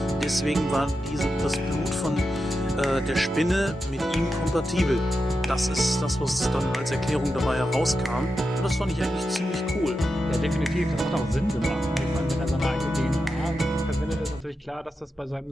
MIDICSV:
0, 0, Header, 1, 4, 480
1, 0, Start_track
1, 0, Tempo, 652174
1, 1610, Time_signature, 4, 2, 24, 8
1, 10601, End_track
2, 0, Start_track
2, 0, Title_t, "Nylon-string guitar"
2, 0, Program_c, 0, 24
2, 0, Note_on_c, 0, 54, 91
2, 0, Note_on_c, 0, 61, 82
2, 0, Note_on_c, 0, 64, 87
2, 0, Note_on_c, 0, 69, 106
2, 376, Note_off_c, 0, 54, 0
2, 382, Note_off_c, 0, 61, 0
2, 388, Note_off_c, 0, 64, 0
2, 394, Note_off_c, 0, 69, 0
2, 402, Note_on_c, 0, 54, 80
2, 407, Note_on_c, 0, 61, 72
2, 415, Note_on_c, 0, 64, 79
2, 420, Note_on_c, 0, 69, 94
2, 565, Note_off_c, 0, 54, 0
2, 567, Note_off_c, 0, 61, 0
2, 571, Note_off_c, 0, 64, 0
2, 573, Note_off_c, 0, 69, 0
2, 874, Note_on_c, 0, 54, 87
2, 886, Note_on_c, 0, 61, 85
2, 898, Note_on_c, 0, 64, 79
2, 909, Note_on_c, 0, 69, 106
2, 1576, Note_off_c, 0, 54, 0
2, 1582, Note_off_c, 0, 61, 0
2, 1588, Note_off_c, 0, 64, 0
2, 1592, Note_on_c, 0, 54, 89
2, 1593, Note_off_c, 0, 69, 0
2, 1605, Note_on_c, 0, 61, 84
2, 1614, Note_on_c, 0, 64, 88
2, 1626, Note_on_c, 0, 69, 97
2, 2295, Note_off_c, 0, 54, 0
2, 2301, Note_off_c, 0, 61, 0
2, 2306, Note_off_c, 0, 64, 0
2, 2312, Note_off_c, 0, 69, 0
2, 2318, Note_on_c, 0, 54, 86
2, 2327, Note_on_c, 0, 61, 78
2, 2331, Note_on_c, 0, 64, 79
2, 2337, Note_on_c, 0, 69, 88
2, 2483, Note_off_c, 0, 54, 0
2, 2487, Note_off_c, 0, 61, 0
2, 2489, Note_off_c, 0, 64, 0
2, 2492, Note_off_c, 0, 69, 0
2, 2924, Note_on_c, 0, 54, 89
2, 2933, Note_on_c, 0, 61, 85
2, 2945, Note_on_c, 0, 64, 84
2, 2959, Note_on_c, 0, 71, 104
2, 3495, Note_off_c, 0, 54, 0
2, 3499, Note_off_c, 0, 61, 0
2, 3506, Note_off_c, 0, 64, 0
2, 3511, Note_on_c, 0, 54, 89
2, 3512, Note_off_c, 0, 71, 0
2, 3522, Note_on_c, 0, 59, 81
2, 3534, Note_on_c, 0, 63, 82
2, 3547, Note_on_c, 0, 69, 100
2, 4214, Note_off_c, 0, 54, 0
2, 4220, Note_off_c, 0, 59, 0
2, 4226, Note_off_c, 0, 63, 0
2, 4232, Note_off_c, 0, 69, 0
2, 4241, Note_on_c, 0, 54, 79
2, 4248, Note_on_c, 0, 59, 77
2, 4254, Note_on_c, 0, 63, 77
2, 4260, Note_on_c, 0, 69, 94
2, 4404, Note_off_c, 0, 54, 0
2, 4407, Note_off_c, 0, 59, 0
2, 4411, Note_off_c, 0, 63, 0
2, 4414, Note_off_c, 0, 69, 0
2, 4712, Note_on_c, 0, 54, 85
2, 4724, Note_on_c, 0, 59, 87
2, 4738, Note_on_c, 0, 63, 87
2, 4750, Note_on_c, 0, 69, 97
2, 5414, Note_off_c, 0, 54, 0
2, 5421, Note_off_c, 0, 59, 0
2, 5428, Note_off_c, 0, 63, 0
2, 5433, Note_on_c, 0, 54, 93
2, 5434, Note_off_c, 0, 69, 0
2, 5443, Note_on_c, 0, 59, 83
2, 5456, Note_on_c, 0, 63, 85
2, 5466, Note_on_c, 0, 69, 103
2, 6135, Note_off_c, 0, 54, 0
2, 6140, Note_off_c, 0, 59, 0
2, 6146, Note_off_c, 0, 63, 0
2, 6152, Note_off_c, 0, 69, 0
2, 6161, Note_on_c, 0, 54, 86
2, 6166, Note_on_c, 0, 59, 83
2, 6172, Note_on_c, 0, 63, 76
2, 6177, Note_on_c, 0, 69, 94
2, 6324, Note_off_c, 0, 54, 0
2, 6326, Note_off_c, 0, 59, 0
2, 6330, Note_off_c, 0, 63, 0
2, 6332, Note_off_c, 0, 69, 0
2, 6628, Note_on_c, 0, 54, 98
2, 6640, Note_on_c, 0, 59, 82
2, 6652, Note_on_c, 0, 63, 84
2, 6664, Note_on_c, 0, 69, 105
2, 7333, Note_off_c, 0, 54, 0
2, 7339, Note_off_c, 0, 59, 0
2, 7345, Note_off_c, 0, 63, 0
2, 7350, Note_on_c, 0, 52, 92
2, 7351, Note_off_c, 0, 69, 0
2, 7363, Note_on_c, 0, 61, 81
2, 7373, Note_on_c, 0, 63, 85
2, 7386, Note_on_c, 0, 71, 102
2, 8054, Note_off_c, 0, 52, 0
2, 8060, Note_off_c, 0, 61, 0
2, 8065, Note_off_c, 0, 63, 0
2, 8072, Note_off_c, 0, 71, 0
2, 8078, Note_on_c, 0, 52, 88
2, 8085, Note_on_c, 0, 61, 82
2, 8090, Note_on_c, 0, 63, 81
2, 8097, Note_on_c, 0, 71, 92
2, 8242, Note_off_c, 0, 52, 0
2, 8246, Note_off_c, 0, 61, 0
2, 8248, Note_off_c, 0, 63, 0
2, 8252, Note_off_c, 0, 71, 0
2, 8550, Note_on_c, 0, 52, 91
2, 8563, Note_on_c, 0, 61, 84
2, 8574, Note_on_c, 0, 63, 86
2, 8585, Note_on_c, 0, 71, 103
2, 9254, Note_off_c, 0, 52, 0
2, 9260, Note_off_c, 0, 61, 0
2, 9266, Note_off_c, 0, 63, 0
2, 9271, Note_off_c, 0, 71, 0
2, 9271, Note_on_c, 0, 52, 93
2, 9283, Note_on_c, 0, 61, 84
2, 9294, Note_on_c, 0, 63, 86
2, 9308, Note_on_c, 0, 71, 106
2, 9974, Note_off_c, 0, 52, 0
2, 9980, Note_off_c, 0, 61, 0
2, 9986, Note_off_c, 0, 63, 0
2, 9993, Note_off_c, 0, 71, 0
2, 10000, Note_on_c, 0, 52, 87
2, 10005, Note_on_c, 0, 61, 82
2, 10011, Note_on_c, 0, 63, 81
2, 10019, Note_on_c, 0, 71, 96
2, 10164, Note_off_c, 0, 52, 0
2, 10166, Note_off_c, 0, 61, 0
2, 10169, Note_off_c, 0, 63, 0
2, 10173, Note_off_c, 0, 71, 0
2, 10601, End_track
3, 0, Start_track
3, 0, Title_t, "Upright bass"
3, 0, Program_c, 1, 32
3, 0, Note_on_c, 1, 33, 90
3, 370, Note_off_c, 1, 33, 0
3, 409, Note_on_c, 1, 33, 84
3, 850, Note_off_c, 1, 33, 0
3, 891, Note_on_c, 1, 33, 85
3, 1454, Note_off_c, 1, 33, 0
3, 1504, Note_on_c, 1, 37, 76
3, 1586, Note_off_c, 1, 37, 0
3, 1608, Note_on_c, 1, 33, 90
3, 2289, Note_off_c, 1, 33, 0
3, 2329, Note_on_c, 1, 33, 86
3, 2770, Note_off_c, 1, 33, 0
3, 3050, Note_on_c, 1, 33, 76
3, 3490, Note_off_c, 1, 33, 0
3, 3527, Note_on_c, 1, 35, 96
3, 4209, Note_off_c, 1, 35, 0
3, 4249, Note_on_c, 1, 35, 85
3, 4690, Note_off_c, 1, 35, 0
3, 4728, Note_on_c, 1, 35, 85
3, 5292, Note_off_c, 1, 35, 0
3, 5342, Note_on_c, 1, 39, 70
3, 5425, Note_off_c, 1, 39, 0
3, 5448, Note_on_c, 1, 35, 92
3, 6129, Note_off_c, 1, 35, 0
3, 6167, Note_on_c, 1, 35, 85
3, 6609, Note_off_c, 1, 35, 0
3, 7369, Note_on_c, 1, 37, 94
3, 8049, Note_off_c, 1, 37, 0
3, 8090, Note_on_c, 1, 37, 84
3, 8530, Note_off_c, 1, 37, 0
3, 8567, Note_on_c, 1, 37, 90
3, 9132, Note_off_c, 1, 37, 0
3, 9182, Note_on_c, 1, 40, 79
3, 9265, Note_off_c, 1, 40, 0
3, 9289, Note_on_c, 1, 37, 90
3, 9970, Note_off_c, 1, 37, 0
3, 10008, Note_on_c, 1, 37, 91
3, 10449, Note_off_c, 1, 37, 0
3, 10601, End_track
4, 0, Start_track
4, 0, Title_t, "Drums"
4, 63, Note_on_c, 9, 63, 81
4, 64, Note_on_c, 9, 82, 30
4, 137, Note_off_c, 9, 63, 0
4, 137, Note_off_c, 9, 82, 0
4, 165, Note_on_c, 9, 62, 44
4, 168, Note_on_c, 9, 26, 97
4, 168, Note_on_c, 9, 75, 74
4, 169, Note_on_c, 9, 82, 47
4, 239, Note_off_c, 9, 62, 0
4, 241, Note_off_c, 9, 26, 0
4, 241, Note_off_c, 9, 75, 0
4, 243, Note_off_c, 9, 82, 0
4, 410, Note_on_c, 9, 82, 73
4, 483, Note_off_c, 9, 82, 0
4, 543, Note_on_c, 9, 82, 32
4, 546, Note_on_c, 9, 62, 69
4, 616, Note_off_c, 9, 82, 0
4, 619, Note_off_c, 9, 62, 0
4, 648, Note_on_c, 9, 36, 91
4, 651, Note_on_c, 9, 82, 42
4, 722, Note_off_c, 9, 36, 0
4, 725, Note_off_c, 9, 82, 0
4, 781, Note_on_c, 9, 82, 28
4, 782, Note_on_c, 9, 62, 51
4, 784, Note_on_c, 9, 63, 63
4, 854, Note_off_c, 9, 82, 0
4, 855, Note_off_c, 9, 62, 0
4, 858, Note_off_c, 9, 63, 0
4, 890, Note_on_c, 9, 75, 72
4, 891, Note_on_c, 9, 82, 81
4, 963, Note_off_c, 9, 75, 0
4, 965, Note_off_c, 9, 82, 0
4, 1023, Note_on_c, 9, 82, 29
4, 1025, Note_on_c, 9, 64, 94
4, 1096, Note_off_c, 9, 82, 0
4, 1098, Note_off_c, 9, 64, 0
4, 1130, Note_on_c, 9, 26, 89
4, 1131, Note_on_c, 9, 62, 75
4, 1132, Note_on_c, 9, 82, 41
4, 1204, Note_off_c, 9, 26, 0
4, 1205, Note_off_c, 9, 62, 0
4, 1206, Note_off_c, 9, 82, 0
4, 1256, Note_on_c, 9, 64, 71
4, 1263, Note_on_c, 9, 82, 30
4, 1330, Note_off_c, 9, 64, 0
4, 1337, Note_off_c, 9, 82, 0
4, 1366, Note_on_c, 9, 63, 87
4, 1369, Note_on_c, 9, 62, 46
4, 1371, Note_on_c, 9, 82, 75
4, 1440, Note_off_c, 9, 63, 0
4, 1443, Note_off_c, 9, 62, 0
4, 1445, Note_off_c, 9, 82, 0
4, 1503, Note_on_c, 9, 82, 36
4, 1576, Note_off_c, 9, 82, 0
4, 1608, Note_on_c, 9, 36, 110
4, 1609, Note_on_c, 9, 75, 68
4, 1610, Note_on_c, 9, 82, 43
4, 1681, Note_off_c, 9, 36, 0
4, 1682, Note_off_c, 9, 75, 0
4, 1684, Note_off_c, 9, 82, 0
4, 1737, Note_on_c, 9, 62, 65
4, 1811, Note_off_c, 9, 62, 0
4, 1849, Note_on_c, 9, 82, 73
4, 1923, Note_off_c, 9, 82, 0
4, 1980, Note_on_c, 9, 63, 85
4, 1981, Note_on_c, 9, 62, 41
4, 1982, Note_on_c, 9, 82, 31
4, 2053, Note_off_c, 9, 63, 0
4, 2055, Note_off_c, 9, 62, 0
4, 2055, Note_off_c, 9, 82, 0
4, 2088, Note_on_c, 9, 26, 93
4, 2090, Note_on_c, 9, 82, 44
4, 2162, Note_off_c, 9, 26, 0
4, 2164, Note_off_c, 9, 82, 0
4, 2328, Note_on_c, 9, 75, 68
4, 2329, Note_on_c, 9, 82, 74
4, 2330, Note_on_c, 9, 62, 74
4, 2401, Note_off_c, 9, 75, 0
4, 2403, Note_off_c, 9, 82, 0
4, 2404, Note_off_c, 9, 62, 0
4, 2460, Note_on_c, 9, 82, 32
4, 2534, Note_off_c, 9, 82, 0
4, 2567, Note_on_c, 9, 36, 101
4, 2568, Note_on_c, 9, 82, 43
4, 2575, Note_on_c, 9, 62, 43
4, 2641, Note_off_c, 9, 36, 0
4, 2642, Note_off_c, 9, 82, 0
4, 2649, Note_off_c, 9, 62, 0
4, 2700, Note_on_c, 9, 63, 72
4, 2700, Note_on_c, 9, 82, 29
4, 2706, Note_on_c, 9, 64, 71
4, 2774, Note_off_c, 9, 63, 0
4, 2774, Note_off_c, 9, 82, 0
4, 2780, Note_off_c, 9, 64, 0
4, 2807, Note_on_c, 9, 36, 56
4, 2808, Note_on_c, 9, 82, 82
4, 2881, Note_off_c, 9, 36, 0
4, 2881, Note_off_c, 9, 82, 0
4, 2941, Note_on_c, 9, 82, 29
4, 2942, Note_on_c, 9, 62, 75
4, 3015, Note_off_c, 9, 62, 0
4, 3015, Note_off_c, 9, 82, 0
4, 3046, Note_on_c, 9, 26, 90
4, 3046, Note_on_c, 9, 75, 65
4, 3048, Note_on_c, 9, 82, 42
4, 3120, Note_off_c, 9, 26, 0
4, 3120, Note_off_c, 9, 75, 0
4, 3121, Note_off_c, 9, 82, 0
4, 3180, Note_on_c, 9, 26, 29
4, 3181, Note_on_c, 9, 82, 31
4, 3188, Note_on_c, 9, 62, 45
4, 3253, Note_off_c, 9, 26, 0
4, 3255, Note_off_c, 9, 82, 0
4, 3261, Note_off_c, 9, 62, 0
4, 3287, Note_on_c, 9, 36, 59
4, 3289, Note_on_c, 9, 63, 89
4, 3290, Note_on_c, 9, 82, 79
4, 3361, Note_off_c, 9, 36, 0
4, 3363, Note_off_c, 9, 63, 0
4, 3364, Note_off_c, 9, 82, 0
4, 3420, Note_on_c, 9, 82, 34
4, 3494, Note_off_c, 9, 82, 0
4, 3526, Note_on_c, 9, 75, 74
4, 3527, Note_on_c, 9, 36, 112
4, 3528, Note_on_c, 9, 82, 41
4, 3600, Note_off_c, 9, 75, 0
4, 3601, Note_off_c, 9, 36, 0
4, 3601, Note_off_c, 9, 82, 0
4, 3663, Note_on_c, 9, 62, 46
4, 3736, Note_off_c, 9, 62, 0
4, 3768, Note_on_c, 9, 82, 69
4, 3841, Note_off_c, 9, 82, 0
4, 3900, Note_on_c, 9, 63, 77
4, 3901, Note_on_c, 9, 82, 29
4, 3973, Note_off_c, 9, 63, 0
4, 3975, Note_off_c, 9, 82, 0
4, 4005, Note_on_c, 9, 26, 93
4, 4007, Note_on_c, 9, 82, 42
4, 4009, Note_on_c, 9, 62, 70
4, 4079, Note_off_c, 9, 26, 0
4, 4080, Note_off_c, 9, 82, 0
4, 4083, Note_off_c, 9, 62, 0
4, 4246, Note_on_c, 9, 75, 67
4, 4247, Note_on_c, 9, 82, 69
4, 4255, Note_on_c, 9, 62, 46
4, 4319, Note_off_c, 9, 75, 0
4, 4321, Note_off_c, 9, 82, 0
4, 4329, Note_off_c, 9, 62, 0
4, 4379, Note_on_c, 9, 82, 30
4, 4452, Note_off_c, 9, 82, 0
4, 4487, Note_on_c, 9, 36, 90
4, 4489, Note_on_c, 9, 82, 42
4, 4561, Note_off_c, 9, 36, 0
4, 4562, Note_off_c, 9, 82, 0
4, 4619, Note_on_c, 9, 82, 31
4, 4621, Note_on_c, 9, 62, 66
4, 4622, Note_on_c, 9, 63, 61
4, 4693, Note_off_c, 9, 82, 0
4, 4695, Note_off_c, 9, 62, 0
4, 4695, Note_off_c, 9, 63, 0
4, 4727, Note_on_c, 9, 82, 74
4, 4800, Note_off_c, 9, 82, 0
4, 4859, Note_on_c, 9, 64, 76
4, 4860, Note_on_c, 9, 82, 30
4, 4861, Note_on_c, 9, 62, 47
4, 4933, Note_off_c, 9, 64, 0
4, 4933, Note_off_c, 9, 82, 0
4, 4935, Note_off_c, 9, 62, 0
4, 4966, Note_on_c, 9, 26, 88
4, 4966, Note_on_c, 9, 75, 66
4, 4967, Note_on_c, 9, 82, 40
4, 5039, Note_off_c, 9, 26, 0
4, 5039, Note_off_c, 9, 75, 0
4, 5041, Note_off_c, 9, 82, 0
4, 5098, Note_on_c, 9, 82, 30
4, 5103, Note_on_c, 9, 64, 75
4, 5172, Note_off_c, 9, 82, 0
4, 5176, Note_off_c, 9, 64, 0
4, 5208, Note_on_c, 9, 63, 78
4, 5208, Note_on_c, 9, 82, 68
4, 5209, Note_on_c, 9, 62, 71
4, 5282, Note_off_c, 9, 63, 0
4, 5282, Note_off_c, 9, 82, 0
4, 5283, Note_off_c, 9, 62, 0
4, 5339, Note_on_c, 9, 82, 33
4, 5412, Note_off_c, 9, 82, 0
4, 5448, Note_on_c, 9, 36, 105
4, 5448, Note_on_c, 9, 62, 55
4, 5448, Note_on_c, 9, 82, 38
4, 5521, Note_off_c, 9, 36, 0
4, 5521, Note_off_c, 9, 82, 0
4, 5522, Note_off_c, 9, 62, 0
4, 5687, Note_on_c, 9, 75, 79
4, 5689, Note_on_c, 9, 82, 71
4, 5761, Note_off_c, 9, 75, 0
4, 5762, Note_off_c, 9, 82, 0
4, 5819, Note_on_c, 9, 62, 64
4, 5819, Note_on_c, 9, 63, 76
4, 5822, Note_on_c, 9, 82, 28
4, 5892, Note_off_c, 9, 63, 0
4, 5893, Note_off_c, 9, 62, 0
4, 5895, Note_off_c, 9, 82, 0
4, 5929, Note_on_c, 9, 26, 98
4, 5930, Note_on_c, 9, 82, 43
4, 6002, Note_off_c, 9, 26, 0
4, 6004, Note_off_c, 9, 82, 0
4, 6058, Note_on_c, 9, 62, 48
4, 6132, Note_off_c, 9, 62, 0
4, 6169, Note_on_c, 9, 82, 71
4, 6242, Note_off_c, 9, 82, 0
4, 6301, Note_on_c, 9, 82, 29
4, 6375, Note_off_c, 9, 82, 0
4, 6405, Note_on_c, 9, 62, 73
4, 6408, Note_on_c, 9, 36, 86
4, 6410, Note_on_c, 9, 75, 77
4, 6412, Note_on_c, 9, 82, 40
4, 6478, Note_off_c, 9, 62, 0
4, 6481, Note_off_c, 9, 36, 0
4, 6484, Note_off_c, 9, 75, 0
4, 6485, Note_off_c, 9, 82, 0
4, 6534, Note_on_c, 9, 64, 70
4, 6538, Note_on_c, 9, 63, 60
4, 6543, Note_on_c, 9, 82, 28
4, 6608, Note_off_c, 9, 64, 0
4, 6612, Note_off_c, 9, 63, 0
4, 6617, Note_off_c, 9, 82, 0
4, 6648, Note_on_c, 9, 36, 54
4, 6651, Note_on_c, 9, 82, 73
4, 6653, Note_on_c, 9, 62, 48
4, 6722, Note_off_c, 9, 36, 0
4, 6725, Note_off_c, 9, 82, 0
4, 6727, Note_off_c, 9, 62, 0
4, 6783, Note_on_c, 9, 82, 29
4, 6856, Note_off_c, 9, 82, 0
4, 6889, Note_on_c, 9, 26, 85
4, 6890, Note_on_c, 9, 82, 36
4, 6962, Note_off_c, 9, 26, 0
4, 6964, Note_off_c, 9, 82, 0
4, 7020, Note_on_c, 9, 62, 74
4, 7022, Note_on_c, 9, 26, 27
4, 7024, Note_on_c, 9, 82, 30
4, 7094, Note_off_c, 9, 62, 0
4, 7096, Note_off_c, 9, 26, 0
4, 7098, Note_off_c, 9, 82, 0
4, 7126, Note_on_c, 9, 63, 83
4, 7128, Note_on_c, 9, 36, 58
4, 7129, Note_on_c, 9, 75, 75
4, 7131, Note_on_c, 9, 82, 76
4, 7199, Note_off_c, 9, 63, 0
4, 7201, Note_off_c, 9, 36, 0
4, 7203, Note_off_c, 9, 75, 0
4, 7205, Note_off_c, 9, 82, 0
4, 7256, Note_on_c, 9, 62, 45
4, 7262, Note_on_c, 9, 82, 31
4, 7330, Note_off_c, 9, 62, 0
4, 7336, Note_off_c, 9, 82, 0
4, 7368, Note_on_c, 9, 36, 110
4, 7369, Note_on_c, 9, 82, 42
4, 7442, Note_off_c, 9, 36, 0
4, 7443, Note_off_c, 9, 82, 0
4, 7603, Note_on_c, 9, 62, 71
4, 7610, Note_on_c, 9, 82, 69
4, 7676, Note_off_c, 9, 62, 0
4, 7684, Note_off_c, 9, 82, 0
4, 7736, Note_on_c, 9, 63, 89
4, 7741, Note_on_c, 9, 82, 28
4, 7810, Note_off_c, 9, 63, 0
4, 7815, Note_off_c, 9, 82, 0
4, 7847, Note_on_c, 9, 26, 98
4, 7847, Note_on_c, 9, 75, 81
4, 7848, Note_on_c, 9, 62, 56
4, 7848, Note_on_c, 9, 82, 44
4, 7920, Note_off_c, 9, 26, 0
4, 7920, Note_off_c, 9, 75, 0
4, 7921, Note_off_c, 9, 62, 0
4, 7922, Note_off_c, 9, 82, 0
4, 8088, Note_on_c, 9, 82, 67
4, 8161, Note_off_c, 9, 82, 0
4, 8221, Note_on_c, 9, 62, 78
4, 8221, Note_on_c, 9, 82, 29
4, 8294, Note_off_c, 9, 62, 0
4, 8295, Note_off_c, 9, 82, 0
4, 8328, Note_on_c, 9, 36, 94
4, 8330, Note_on_c, 9, 82, 41
4, 8401, Note_off_c, 9, 36, 0
4, 8404, Note_off_c, 9, 82, 0
4, 8459, Note_on_c, 9, 63, 64
4, 8462, Note_on_c, 9, 62, 54
4, 8462, Note_on_c, 9, 82, 29
4, 8532, Note_off_c, 9, 63, 0
4, 8536, Note_off_c, 9, 62, 0
4, 8536, Note_off_c, 9, 82, 0
4, 8569, Note_on_c, 9, 75, 80
4, 8571, Note_on_c, 9, 82, 73
4, 8643, Note_off_c, 9, 75, 0
4, 8644, Note_off_c, 9, 82, 0
4, 8703, Note_on_c, 9, 82, 29
4, 8708, Note_on_c, 9, 64, 86
4, 8777, Note_off_c, 9, 82, 0
4, 8782, Note_off_c, 9, 64, 0
4, 8808, Note_on_c, 9, 26, 91
4, 8810, Note_on_c, 9, 82, 38
4, 8811, Note_on_c, 9, 62, 75
4, 8882, Note_off_c, 9, 26, 0
4, 8884, Note_off_c, 9, 62, 0
4, 8884, Note_off_c, 9, 82, 0
4, 8940, Note_on_c, 9, 64, 83
4, 8944, Note_on_c, 9, 82, 28
4, 9014, Note_off_c, 9, 64, 0
4, 9018, Note_off_c, 9, 82, 0
4, 9051, Note_on_c, 9, 82, 72
4, 9053, Note_on_c, 9, 62, 52
4, 9053, Note_on_c, 9, 63, 84
4, 9125, Note_off_c, 9, 82, 0
4, 9126, Note_off_c, 9, 62, 0
4, 9126, Note_off_c, 9, 63, 0
4, 9182, Note_on_c, 9, 82, 30
4, 9255, Note_off_c, 9, 82, 0
4, 9289, Note_on_c, 9, 36, 109
4, 9289, Note_on_c, 9, 75, 81
4, 9291, Note_on_c, 9, 82, 40
4, 9362, Note_off_c, 9, 36, 0
4, 9363, Note_off_c, 9, 75, 0
4, 9365, Note_off_c, 9, 82, 0
4, 9423, Note_on_c, 9, 62, 85
4, 9424, Note_on_c, 9, 82, 28
4, 9496, Note_off_c, 9, 62, 0
4, 9497, Note_off_c, 9, 82, 0
4, 9532, Note_on_c, 9, 82, 71
4, 9605, Note_off_c, 9, 82, 0
4, 9662, Note_on_c, 9, 82, 27
4, 9663, Note_on_c, 9, 62, 56
4, 9665, Note_on_c, 9, 63, 84
4, 9736, Note_off_c, 9, 82, 0
4, 9737, Note_off_c, 9, 62, 0
4, 9738, Note_off_c, 9, 63, 0
4, 9769, Note_on_c, 9, 26, 103
4, 9770, Note_on_c, 9, 82, 42
4, 9842, Note_off_c, 9, 26, 0
4, 9844, Note_off_c, 9, 82, 0
4, 9903, Note_on_c, 9, 82, 27
4, 9976, Note_off_c, 9, 82, 0
4, 10010, Note_on_c, 9, 75, 75
4, 10011, Note_on_c, 9, 62, 85
4, 10011, Note_on_c, 9, 82, 72
4, 10083, Note_off_c, 9, 75, 0
4, 10085, Note_off_c, 9, 62, 0
4, 10085, Note_off_c, 9, 82, 0
4, 10144, Note_on_c, 9, 82, 30
4, 10217, Note_off_c, 9, 82, 0
4, 10250, Note_on_c, 9, 36, 91
4, 10252, Note_on_c, 9, 82, 43
4, 10254, Note_on_c, 9, 62, 52
4, 10324, Note_off_c, 9, 36, 0
4, 10326, Note_off_c, 9, 82, 0
4, 10328, Note_off_c, 9, 62, 0
4, 10386, Note_on_c, 9, 82, 31
4, 10387, Note_on_c, 9, 63, 60
4, 10392, Note_on_c, 9, 64, 81
4, 10460, Note_off_c, 9, 82, 0
4, 10461, Note_off_c, 9, 63, 0
4, 10466, Note_off_c, 9, 64, 0
4, 10491, Note_on_c, 9, 36, 54
4, 10494, Note_on_c, 9, 82, 77
4, 10564, Note_off_c, 9, 36, 0
4, 10568, Note_off_c, 9, 82, 0
4, 10601, End_track
0, 0, End_of_file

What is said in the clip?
Deswegen war diese das Blut von äh, der Spinne mit ihm kompatibel das ist das, was dann als Erklärung dabei herauskam. Und das fand ich eigentlich ziemlich cool. Ja, definitiv. Das hat auch Sinn gemacht. Ne? Ich meine, wenn er seine eigene DNA verwendet, ist natürlich klar, dass das bei seinem